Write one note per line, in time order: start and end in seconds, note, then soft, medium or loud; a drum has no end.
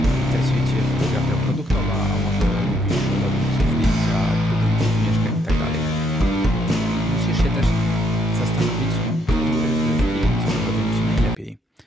0.04 1.43 C1 medium
0.04 1.45 C2 loud
0.04 1.46 G2 loud
0.04 1.46 C3 loud
0.04 kick loud
0.04 open hi-hat medium
0.78 snare soft
0.99 snare loud
0.99 open hi-hat medium
1.47 muted fingered electric bass stroke soft
1.47 muted distorted electric guitar stroke medium
1.70 2.38 G1 medium
1.70 2.41 G2 medium
1.70 2.41 D3 loud
1.70 2.41 G3 loud
1.70 kick loud
1.94 open hi-hat medium
2.41 2.64 A#1 loud
2.41 2.64 A#2 medium
2.41 2.64 F3 loud
2.41 kick loud
2.66 2.88 C1 medium
2.66 2.88 C2 medium
2.66 2.89 G2 medium
2.88 3.57 C1 loud
2.88 3.59 C2 loud
2.88 3.59 G2 loud
2.88 3.60 C3 loud
2.88 snare loud
2.88 open hi-hat medium
3.39 snare soft
3.60 3.82 D#1 loud
3.60 3.83 D#2 medium
3.60 3.84 A#2 loud
3.60 kick loud
3.84 5.22 A1 medium
3.84 5.25 A2 medium
3.84 5.25 E3 loud
3.84 5.26 A3 loud
3.84 kick loud
3.84 crash loud
4.78 snare loud
4.78 open hi-hat medium
5.27 muted fingered electric bass stroke soft
5.27 muted distorted electric guitar stroke medium
5.49 6.17 D#2 medium
5.49 6.19 D#3 medium
5.49 6.20 A#3 medium
5.49 6.20 D#4 loud
5.49 kick loud
5.74 open hi-hat medium
6.20 6.43 G2 loud
6.20 6.43 G3 loud
6.20 6.44 D4 loud
6.20 kick loud
6.45 6.67 A#1 loud
6.45 6.67 A#2 medium
6.45 6.68 F3 loud
6.45 kick loud
6.68 7.36 A1 loud
6.68 7.38 A2 loud
6.68 7.38 E3 loud
6.68 7.39 A3 loud
6.68 snare loud
6.68 open hi-hat medium
7.39 7.61 A#1 loud
7.39 7.62 A#2 medium
7.39 7.62 F3 loud
7.39 kick loud
7.62 9.01 A1 medium
7.62 9.03 A2 loud
7.62 9.03 E3 loud
7.62 9.04 A3 loud
7.62 kick loud
7.62 open hi-hat medium
8.37 snare soft
8.58 snare loud
8.58 open hi-hat medium
9.06 muted distorted electric guitar stroke medium
9.06 muted fingered electric bass stroke soft
9.28 9.96 D#2 loud
9.28 9.98 D#3 loud
9.28 9.99 A#3 medium
9.28 9.99 D#4 loud
9.28 kick loud
9.52 open hi-hat medium
9.99 10.22 G2 medium
9.99 10.22 G3 medium
9.99 10.23 D4 loud
9.99 kick loud
10.23 10.45 A#1 loud
10.23 10.46 A#2 medium
10.23 10.47 F3 loud
10.23 kick loud
10.46 11.14 A1 loud
10.46 11.17 A2 medium
10.46 11.17 E3 loud
10.46 11.18 A3 loud
10.46 snare loud
10.46 open hi-hat medium
11.18 11.35 A#1 loud
11.18 11.35 A#2 medium
11.18 11.35 F3 loud
11.18 kick loud